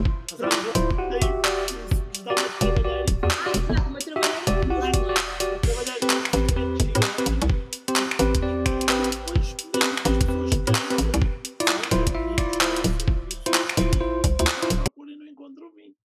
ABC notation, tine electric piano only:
X:1
M:4/4
L:1/16
Q:"Swing 16ths" 1/4=129
K:Am
V:1 name="Tine electric piano"
z3 [EFd] z2 [EFc] z [^FG^f]2 [FGe] z [FGd] z3 | z3 [^FGd] z2 [FGd] z [FGd] z2 [FGd] z [FGd] z2 | z3 [^FGe] z2 [FGd] z [FG^f]2 [FGd] [FGd] z2 [FGd] z | z3 [CGB] z2 [CGB] z [CGB] z2 [CGB] z [CGB] z2 |
z3 [CGc] z2 [CGB] z [CGd]2 [CGc] z [CGB] z3 | z3 [CGB] z2 [CGB] z [CGB] z2 [CGB] z [CGB] z2 | z3 [EFd] z2 [EFc] z [EFe]2 [EFd] z [EFc] z3 | z3 [EFc] z2 [EFc] z [EFc] z2 [EFc] z [EFc] z2 |]